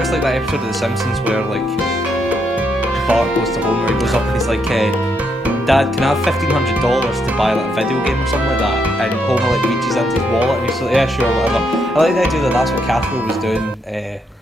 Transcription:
Already playing: upright bass C2, nylon-string guitar C3 E3 A#3 C4 E4, violin section G#3, trumpet F4, cuban tres C5
0.22 violin section A#3, nylon-string guitar A#3 C4 E4, cuban tres G4, trumpet G4, high bongo
0.48 upright bass G2, violin section A#3, cuban tres E4, trumpet G4, high bongo, high timbale, claves
0.74 muted nylon-string guitar stroke, high bongo
1.00 cuban tres C5, high bongo, high timbale
1.13 upright bass C3
1.26 nylon-string guitar E3 A#3 C4 E4, cuban tres G4, high bongo, low bongo, high timbale, claves
1.52 nylon-string guitar E3 A#3 C4 E4, high bongo
1.78 upright bass F2, nylon-string guitar C3 F3 G#3 C4 G4, cuban tres C4, violin section F4, trumpet C5, high bongo
2.05 violin section F4, trumpet C#5, high timbale, claves
2.31 nylon-string guitar F3 G#3 G4, cuban tres F4, high bongo, high timbale
2.57 upright bass C2, cuban tres G4, high bongo
2.83 violin section F4, trumpet C5, muted nylon-string guitar stroke, high bongo, high timbale, claves
3.09 cuban tres C4, violin section F4, trumpet A#4, high bongo, high timbale
3.22 upright bass F3
3.35 nylon-string guitar F3 G#3 C4 G4, high bongo, low bongo
3.62 nylon-string guitar F3 G#3 C4 G4, violin section C4, cuban tres E4, trumpet G#4, high bongo
3.87 upright bass C2, nylon-string guitar C3 E3 A#3 C4 E4, violin section A#3, trumpet G4, high bongo, high timbale, claves
4.14 violin section C4, trumpet G#4, cuban tres C5, high timbale
4.40 nylon-string guitar E3 A#3 C4 E4, violin section E4, cuban tres G4, trumpet A#4, high bongo
4.66 upright bass G2, cuban tres E4, violin section E4, trumpet A#4, high bongo, high timbale, claves
4.92 muted nylon-string guitar stroke, high bongo
5.19 upright bass C3, cuban tres C5, high bongo, high timbale
5.45 upright bass A#2, nylon-string guitar E3 A#3 C4 E4, cuban tres G4, high bongo, low bongo, high timbale, low timbale, claves
5.71 upright bass G2, nylon-string guitar E3 A#3 C4 E4, high bongo
5.98 upright bass F2, nylon-string guitar C3 F3 G#3 C4 G4, cuban tres C4, violin section C4, trumpet G#4, high bongo
6.24 violin section F4, trumpet C5, high timbale, claves
6.49 nylon-string guitar F3 G#3 C4 G4, cuban tres F4, high bongo, high timbale
6.76 upright bass C2, cuban tres G4, high bongo
7.02 violin section F4, trumpet A#4, muted nylon-string guitar stroke, high bongo, high timbale, claves
7.28 cuban tres C4, violin section C4, trumpet G#4, high bongo, high timbale
7.41 upright bass F3
7.54 nylon-string guitar F3 G#3 C4 G4, high bongo, low bongo
7.80 nylon-string guitar F3 G#3 C4 G4, violin section A#3, cuban tres E4, trumpet G4, high bongo
8.06 upright bass C2, nylon-string guitar C3 E3 A#3 C4 E4, violin section E4, trumpet C5, high bongo, high timbale, claves
8.33 violin section G4, cuban tres C5, trumpet E5, high timbale
8.59 nylon-string guitar E3 A#3 C4 E4, cuban tres G4, high bongo
8.84 upright bass G2, cuban tres E4, high bongo, high timbale, claves
9.11 violin section E4, trumpet C#5, muted nylon-string guitar stroke, high bongo
9.37 violin section E4, cuban tres C5, trumpet C5, high bongo, high timbale
9.50 upright bass C3
9.63 nylon-string guitar E3 A#3 C4 E4, cuban tres G4, high bongo, low bongo, high timbale, low timbale, claves
9.89 nylon-string guitar E3 A#3 C4 E4, violin section C#4, trumpet A#4, high bongo
10.16 upright bass F2, nylon-string guitar C3 F3 G#3 C4 G4, cuban tres C4, violin section C4, trumpet G#4, high bongo
10.42 violin section E4, trumpet C5, high timbale, claves
10.68 nylon-string guitar G#3 C4 G4, cuban tres F4, high bongo, high timbale
10.94 upright bass C2, cuban tres G4, high bongo
11.20 violin section F4, trumpet A#4, muted nylon-string guitar stroke, high bongo, high timbale, claves
11.47 cuban tres C4, violin section C4, trumpet G#4, high bongo, high timbale
11.59 upright bass F3
11.73 nylon-string guitar F3 G#3 C4 G4, high bongo, low bongo, low timbale
11.98 nylon-string guitar F3 G#3 C4 G4, violin section G3, cuban tres E4, trumpet E4, high bongo
12.24 upright bass C2, nylon-string guitar C3 E3 A#3 C4 E4, high bongo, high timbale, claves
12.51 cuban tres C5, high timbale
12.77 nylon-string guitar E3 A#3 C4 E4, cuban tres G4, high bongo
13.02 upright bass G2, cuban tres E4, high bongo, high timbale, claves
13.29 muted nylon-string guitar stroke, high bongo, high timbale
13.55 upright bass A#1, cuban tres C5, high bongo

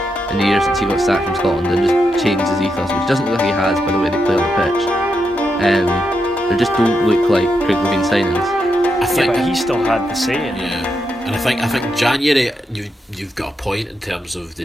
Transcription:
Already playing: pipa A#3 F4
0.16 pipa A#3 F4
0.28 pipa A#3 F4
0.33 horsehead fiddle A#4
0.39 pipa F3 C4, horsehead fiddle G4
0.65 pipa F3 C4
0.77 pipa F3 C4
0.88 pipa F3 C4, horsehead fiddle F4
1.13 pipa F3 C4, horsehead fiddle G4
1.26 pipa F3 C4
1.38 pipa F3 C4, horsehead fiddle F4
1.61 pipa F3, horsehead fiddle F4
1.65 pipa C4
1.76 pipa F3 C4
1.88 pipa F3 C4
2.13 pipa F3 C4, horsehead fiddle D4
2.26 pipa F3 C4
2.39 pipa G3 D4, horsehead fiddle C4
2.47 horsehead fiddle D4
2.57 horsehead fiddle C4
2.64 pipa G3 D4, horsehead fiddle D4
2.72 horsehead fiddle C4
2.77 pipa G3 D4, horsehead fiddle D4
2.86 pipa G3 D4, horsehead fiddle C4
3.14 pipa G3 D4
3.26 pipa G3 D4
3.39 pipa G3 D4
3.63 pipa G3 D4, horsehead fiddle D4
3.76 pipa G3 D4
3.88 pipa G3 D4
4.13 pipa G3 D4, horsehead fiddle F4
4.25 pipa G3 D4
4.38 pipa A#3 F4, horsehead fiddle G4
4.62 pipa A#3 F4, horsehead fiddle F4
4.75 pipa A#3 F4
4.87 pipa A#3 F4, horsehead fiddle G4
5.13 pipa A#3 F4, horsehead fiddle F4
5.25 pipa A#3 F4
5.37 pipa A#3 F4, horsehead fiddle D4
5.61 pipa A#3 F4, horsehead fiddle F4
5.74 pipa A#3 F4
5.87 pipa A#3 F4, horsehead fiddle G4
6.12 pipa A#3 F4, horsehead fiddle F4
6.24 pipa A#3 F4
6.36 pipa A#3 F4, horsehead fiddle F4
6.61 pipa A#3 F4, horsehead fiddle G4
6.74 pipa A#3 F4
6.85 pipa A#3 F4, horsehead fiddle F4
7.11 pipa A#3 F4
7.23 pipa A#3 F4
7.35 pipa A#3 F4
7.60 pipa A#3 F4, horsehead fiddle D4
7.72 pipa A#3 F4
7.85 pipa A#3 F4
8.10 pipa A#3 F4, horsehead fiddle F4
8.23 pipa A#3 F4
8.35 pipa F3 C4, horsehead fiddle G4
8.60 pipa F3 C4, horsehead fiddle F4
8.73 pipa F3 C4
8.84 pipa F3 C4
9.09 pipa F3 C4
9.22 pipa F3 C4
9.34 pipa F3 C4, horsehead fiddle C4
9.60 pipa F3 C4, horsehead fiddle F4
9.73 pipa F3 C4
9.85 pipa F3 C4, horsehead fiddle D4
10.09 pipa F3 C4, horsehead fiddle C4
10.22 pipa F3 C4
10.34 pipa A#2 F3, horsehead fiddle A#3
10.44 horsehead fiddle C4
10.50 horsehead fiddle A#3
10.58 pipa A#2 F3, horsehead fiddle C4
10.65 horsehead fiddle A#3
10.71 pipa A#2 F3, horsehead fiddle C4
10.81 pipa A#2 F3, horsehead fiddle A#3
10.89 horsehead fiddle C4
10.97 horsehead fiddle A#3
11.06 pipa A#2 F3, horsehead fiddle C4
11.11 horsehead fiddle A#3
11.19 pipa A#2 F3, horsehead fiddle C4
11.29 horsehead fiddle A#3
11.34 pipa A#2 F3
11.59 pipa A#2 F3
11.71 pipa A#2 F3
11.82 pipa A#2 F3, horsehead fiddle D4, viola D4
12.08 pipa A#2 F3

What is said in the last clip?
in the year since he got sacked from Scotland and just changed his ethos, which doesn't look like he has by the way they play on the pitch. Um, they just don't look like Craig Levein signings. I Yeah, think but he still had the say in Yeah, them. and I think I think January you you've got a point in terms of they